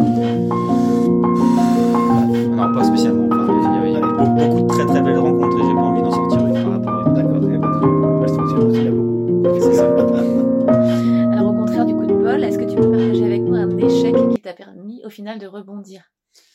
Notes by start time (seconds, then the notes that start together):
0.00 A#2 F5
0.16 A#4
0.35 F3
0.51 C6
0.69 A#3 C4 F5
0.88 A#4
1.05 F3
1.24 C6
1.40 A#3 C4 A#5
1.57 F5
1.75 A#4
1.94 C6
2.10 A#2 G5
2.29 A#4
2.44 A#3
2.62 D#6
2.80 G3 A#3 D#4 G5
2.97 A#4
3.10 A#3
3.31 D#6
3.48 G3 A#3 D#4 A#5
3.65 G5
3.81 A#4
4.03 D#6
4.18 A#2 F5
4.36 A#4
4.53 F3
4.70 C6
4.89 F3 C4 F5
5.07 A#4
5.24 F3
5.43 C6
5.60 F3 C4 A#5
5.77 F5
5.96 A#4
6.12 C6
6.32 A#2 D#5
6.49 C5
6.66 G3
6.87 D6
7.05 D#3 C4 D4 D#5
7.24 C5
7.42 G3
7.63 D6
7.82 D#3 C4 D4 G4 C6
8.03 D#5
8.21 C5
8.39 D6
8.56 A#2 A4
8.91 F4
9.28 F3
9.44 C5
9.61 C4 A#4
9.78 D5
9.98 A#3 C5
10.35 C4
10.68 A#2 D#5
11.04 A#3
11.40 G3
11.74 D#4
12.09 G3 G4
12.43 D#4
12.77 A#2 A4
13.13 F4
13.46 F3
13.81 C4 A#4
14.14 A#3 C5